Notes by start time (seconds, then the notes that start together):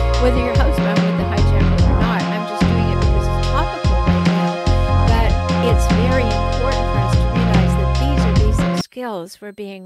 Already playing: A#1 A#3 F4 G#4 C#5
0.14 closed hi-hat
0.36 D#2
0.55 kick, closed hi-hat
0.78 snare
0.96 snare, closed hi-hat
1.18 F2
1.37 F1, closed hi-hat
1.60 snare
1.78 F1 F4 C5 D#5 G#5, kick, closed hi-hat
2.01 snare
2.20 snare, closed hi-hat
2.61 F1, snare, closed hi-hat
3.02 kick, closed hi-hat
3.43 closed hi-hat
3.84 kick, closed hi-hat
4.06 F2, snare
4.25 snare, closed hi-hat
4.47 closed hi-hat
4.66 F1, closed hi-hat
4.88 F1
5.07 kick, closed hi-hat
5.29 F2, closed hi-hat
5.49 snare, closed hi-hat
5.70 kick
5.90 F1, snare, closed hi-hat
6.12 closed hi-hat
6.31 closed hi-hat
6.52 closed hi-hat
6.72 closed hi-hat
6.94 A#1
7.13 kick, closed hi-hat
7.36 snare
7.54 C2, snare, closed hi-hat
7.95 closed hi-hat
8.17 snare
8.35 F1 F4 C#5, kick, closed hi-hat
8.59 snare
8.77 snare, closed hi-hat